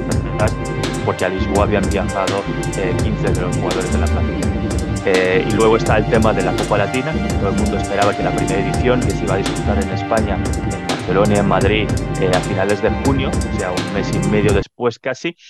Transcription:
Already playing: wobble bass G1, synth drone D#3 D4 G4 C5
0.11 kick, closed hi-hat, mid tom
0.40 kick, closed hi-hat, mid tom
0.48 closed hi-hat
0.65 shaker
0.76 mid tom
0.83 snare, closed hi-hat
0.94 closed hi-hat, shaker
1.01 mid tom
1.19 closed hi-hat
1.37 wobble bass C2, mid tom
1.55 wobble bass C2, kick, closed hi-hat
1.65 mid tom
1.83 kick, closed hi-hat, shaker
1.91 closed hi-hat
2.01 mid tom
2.09 shaker
2.27 snare, closed hi-hat, mid tom
2.38 closed hi-hat
2.45 wobble bass G1
2.63 closed hi-hat, mid tom
2.73 shaker
2.91 mid tom
2.99 kick, closed hi-hat
3.27 kick, closed hi-hat, mid tom
3.35 closed hi-hat
3.53 mid tom, shaker
3.71 snare, closed hi-hat
3.81 closed hi-hat, shaker
3.86 wobble bass D#2, mid tom, shaker
3.92 shaker
4.07 closed hi-hat
4.17 mid tom
4.24 wobble bass A#1
4.42 wobble bass C2, synth drone F5, kick, closed hi-hat
4.61 mid tom
4.71 kick, closed hi-hat, shaker
4.79 closed hi-hat
4.89 mid tom
4.96 shaker
5.14 snare, closed hi-hat
5.25 closed hi-hat, mid tom
5.32 wobble bass G1
5.50 closed hi-hat, mid tom
5.60 shaker
5.86 kick, closed hi-hat, mid tom
6.14 kick, closed hi-hat, mid tom
6.22 closed hi-hat
6.40 shaker
6.51 mid tom
6.58 snare, closed hi-hat
6.63 shaker
6.68 closed hi-hat
6.76 mid tom
6.94 closed hi-hat
7.12 wobble bass C2, mid tom
7.30 wobble bass C2, kick, closed hi-hat
7.40 mid tom
7.58 kick, closed hi-hat, shaker
7.66 closed hi-hat
7.76 mid tom
7.84 shaker
8.02 snare, closed hi-hat, mid tom
8.12 closed hi-hat
8.20 wobble bass G1
8.38 closed hi-hat, mid tom
8.48 shaker
8.74 kick, closed hi-hat
9.02 kick, closed hi-hat, mid tom, shaker
9.10 closed hi-hat
9.28 mid tom, shaker
9.46 snare, closed hi-hat
9.56 closed hi-hat, shaker
9.64 wobble bass D2, mid tom
9.82 closed hi-hat
9.92 mid tom
10.17 wobble bass C2, synth drone C5, kick, closed hi-hat
10.35 mid tom
10.45 kick, closed hi-hat, shaker
10.53 closed hi-hat
10.63 mid tom
10.71 shaker
10.89 snare, closed hi-hat
10.99 closed hi-hat, mid tom
11.07 wobble bass G1
11.25 closed hi-hat, mid tom
11.35 shaker
11.61 kick, closed hi-hat, mid tom
11.89 kick, closed hi-hat, mid tom
11.97 closed hi-hat
12.15 shaker
12.25 mid tom
12.33 snare, closed hi-hat
12.43 closed hi-hat, shaker
12.51 mid tom
12.69 closed hi-hat
12.87 wobble bass C2, mid tom
13.05 wobble bass C2, kick, closed hi-hat
13.16 mid tom
13.33 kick, closed hi-hat, shaker
13.41 closed hi-hat
13.51 mid tom
13.59 shaker
13.77 snare, closed hi-hat, mid tom
13.87 closed hi-hat
13.95 wobble bass G1
14.13 closed hi-hat, mid tom
14.23 shaker
14.41 mid tom
14.48 kick, closed hi-hat

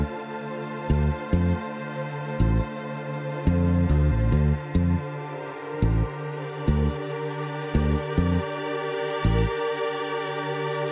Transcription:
Already playing: string section D3 A3 F4 C5 A5
0.90 fingered electric bass D2
1.33 fingered electric bass F2
2.40 fingered electric bass A1
3.47 fingered electric bass F2
3.89 fingered electric bass D2
4.11 fingered electric bass A1
4.32 fingered electric bass D2
4.75 fingered electric bass F2
5.03 string section D4
5.12 string section G4
5.31 string section A#4
5.82 fingered electric bass A1
6.36 string section D5
6.68 fingered electric bass D2
7.75 fingered electric bass D2
8.18 fingered electric bass F2
9.25 fingered electric bass A1

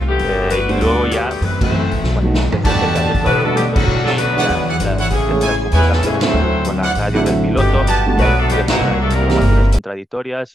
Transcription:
Already playing: upright bass C2
0.08 saxophone section D3 A3 B3 G4
0.19 upright bass G1, steel-string acoustic guitar G3 B3 F#4 A4, open hi-hat
0.50 steel-string acoustic guitar G3 B3 F#4 A4, saxophone section A3 D4 F#4 B4, closed hi-hat
0.68 grand piano D3 G3 A3 B3 F#4, saxophone section A3 D4 F#4 C5, open hi-hat
0.80 upright bass D2, steel-string acoustic guitar G3 B3 F#4 A4, saxophone section B3 F#4 A4 D5, open hi-hat
1.10 saxophone section D3 A3 B3 G4, steel-string acoustic guitar G3 B3 F#4 A4, cross-stick, closed hi-hat
1.31 open hi-hat
1.41 upright bass F#2, steel-string acoustic guitar F#2 E3 A3 C4, saxophone section G3 C4 E4 B4, open hi-hat
1.61 grand piano E3 F#3 A3 C4 F#4, trombone section E3 A3 C4, saxophone section A3 E4 F#4 C5, kick, crash
1.71 steel-string acoustic guitar F#2 E3 A3 C4
1.91 upright bass A#1, open hi-hat
2.02 upright bass B1, steel-string acoustic guitar B2 F#3 A3 D#4, snare
2.22 grand piano D#3 F#3 A3 B3 D#4
2.33 steel-string acoustic guitar B2 F#3 A3 D#4, snare
2.52 floor tom
2.64 upright bass E2, trombone section B2 D3 G3, saxophone section D3 B3 F#4 G4, steel-string acoustic guitar E3 A3 D4 G4, grand piano E3 G3 A3 D4 F#4, trumpet section A4 D5 F#5 A5, kick, crash
2.95 steel-string acoustic guitar E3 A3 D4 G4, closed hi-hat
3.14 muted upright bass stroke, kick, open hi-hat
3.24 upright bass B2, trombone section D3 G3 B3, steel-string acoustic guitar E3 A3 D4 G4, saxophone section G3 D4 F#4 B4, open hi-hat
3.44 trombone section B2 D3 A3, grand piano E3 G3 A3 D4 F#4, saxophone section G3 D4 F#4 A4
3.55 trombone section B2 D3 G3, saxophone section D3 F#3 B3 G4, steel-string acoustic guitar E3 A3 D4 G4, cross-stick, closed hi-hat
3.74 trombone section A2 D3 F#3, saxophone section D3 A3 C#4 F#4, kick, crash
3.87 upright bass B2, steel-string acoustic guitar B3 D4 A4 C#5
4.05 trombone section D3 F#3 A3, saxophone section F#3 C#4 D4 A4, snare
4.16 trombone section D3 F#3 B3, saxophone section A3 D4 F#4 B4, steel-string acoustic guitar B3 D4, closed hi-hat
4.21 steel-string acoustic guitar A4 C#5
4.36 grand piano E3 G#3 B3 D4 F#4, trumpet section E4 G#4 D5 F#5
4.49 upright bass E2, steel-string acoustic guitar E3 G#3 D4 F#4, open hi-hat
4.68 trumpet section E4 G#4 D5 F#5
4.80 upright bass G#1, steel-string acoustic guitar E3 G#3 D4 F#4, cross-stick, closed hi-hat
4.98 trumpet section E4 A4 C#5 F#5, open hi-hat
5.10 upright bass A1, steel-string acoustic guitar A2 G#3 C#4 E4, trombone section C#3 E3 G#4, saxophone section E3 A3 C#4 G#4, open hi-hat
5.29 grand piano E3 G#3 A3 C#4 G#4
5.41 steel-string acoustic guitar A2 G#3 C#4 E4, trumpet section E4 A4 C#5 G#5, closed hi-hat
5.72 upright bass E2, steel-string acoustic guitar A2 G#3 C#4 E4, saxophone section G#3 C#4 E4 B4, trombone section B3, trumpet section E4 A4 C#5 G#5, open hi-hat
5.82 snare
5.92 trombone section C#3 E3 A3, saxophone section E3 G#3 C#4 A4, snare
6.03 upright bass A2, steel-string acoustic guitar A2 G#3 C#4 E4, trombone section C#3 E3 G#3, saxophone section E3 A3 C#4 G#4, cross-stick, closed hi-hat
6.21 grand piano D3 F#3 A3 C4 E4, trombone section F#3 A3 C4, saxophone section A3 E4 F#4 C5, snare, ride
6.33 upright bass D2, steel-string acoustic guitar D3 F#3 C4 E4
6.64 steel-string acoustic guitar D3 F#3 C4 E4, closed hi-hat
6.83 trumpet section E4 C5 D5 F#5, open hi-hat
6.95 upright bass A1, steel-string acoustic guitar D3 F#3 C4 E4, open hi-hat
7.14 grand piano D3 F#3 A3 C4 E4, trumpet section E4 C5 D5 F#5
7.26 steel-string acoustic guitar D3 F#3 C4 E4, cross-stick, closed hi-hat
7.56 upright bass G1, trombone section B2 D3 G3, saxophone section D3 A3 B3 G4, steel-string acoustic guitar G3 B3 F#4 A4, open hi-hat
7.76 kick
7.87 steel-string acoustic guitar G3 B3 F#4 A4, trumpet section G4 B4 F#5 A5, closed hi-hat
8.06 grand piano D3 G3 A3 B3 F#4
8.18 upright bass B1, trombone section D3 F#3 B3, steel-string acoustic guitar G3 B3 F#4 A4, saxophone section A3 D4 F#4 B4, open hi-hat
8.39 trombone section D3 F#3 A3, saxophone section F#3 B3 D4 A4
8.49 trombone section B2 D3 G3, saxophone section D3 A3 B3 G4, steel-string acoustic guitar G3 B3 F#4 A4, cross-stick, closed hi-hat
8.68 trombone section G2 A#2 F#3, saxophone section E3 A#3 C4 F#4, trumpet section G4 C5 E5 A#5, snare, ride
8.79 upright bass C2, steel-string acoustic guitar C3 G3 A#3 E4
9.01 saxophone section F#3 A#3 D4 A4, trombone section A3
9.10 steel-string acoustic guitar C3 G3 A#3 E4, saxophone section G3 C4 E4 A#4, closed hi-hat
9.14 trombone section E3 G3 A#3
9.29 grand piano E3 G3 A#3 C4 G4, snare, open hi-hat
9.41 upright bass G1, steel-string acoustic guitar C3 G3 A#3 E4, open hi-hat
9.72 steel-string acoustic guitar C3 G3 A#3 E4, cross-stick, closed hi-hat

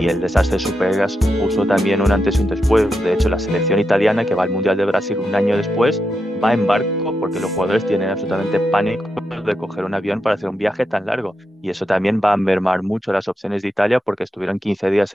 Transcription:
Already playing: twelve-string acoustic guitar B3 D#4 G#4
0.09 shaker
0.36 twelve-string acoustic guitar B3 D#4 G#4, kick, shaker
0.51 shaker
0.64 twelve-string acoustic guitar G#3 B3 D#4 G#4, cross-stick, shaker
0.92 shaker
1.21 twelve-string acoustic guitar A3 C#4 E4 G#4, kick, shaker
1.48 twelve-string acoustic guitar C#4 E4 G#4, shaker
1.77 twelve-string acoustic guitar A3 C#4 E4 G#4, cross-stick, shaker
2.05 twelve-string acoustic guitar C#4 E4 G#4, kick, shaker
2.35 kick, shaker
2.62 twelve-string acoustic guitar C#4 E4 G#4, kick, shaker
2.77 shaker
2.90 twelve-string acoustic guitar A3 C#4 E4 G#4, cross-stick, shaker
3.20 kick, shaker
3.47 twelve-string acoustic guitar E3 G#3 B3 D#4 B4
3.75 twelve-string acoustic guitar B3 D#4 B4
4.04 twelve-string acoustic guitar G#3 B3 D#4 B4
4.34 twelve-string acoustic guitar B3 D#4 B4
4.91 twelve-string acoustic guitar B3 D#4 B4
5.21 twelve-string acoustic guitar G#3 B3 D#4 B4
5.52 twelve-string acoustic guitar A2 E3 A3 C4 E4 B4
6.10 twelve-string acoustic guitar A3 C4 E4 B4
6.41 twelve-string acoustic guitar A3 C4 E4 B4
6.70 twelve-string acoustic guitar A3 C4 E4 B4
7.33 twelve-string acoustic guitar A3 C4 E4 B4
7.65 twelve-string acoustic guitar A3 C4 E4 B4
8.25 twelve-string acoustic guitar E3
8.31 twelve-string acoustic guitar G#3
8.35 twelve-string acoustic guitar B3 D#4
8.43 twelve-string acoustic guitar B4

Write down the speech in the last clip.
Y el desastre de Supergas supuso también un antes y un después. De hecho, la selección italiana, que va al Mundial de Brasil un año después, va en barco porque los jugadores tienen absolutamente pánico de coger un avión para hacer un viaje tan largo. Y eso también va a mermar mucho las opciones de Italia porque estuvieron 15 días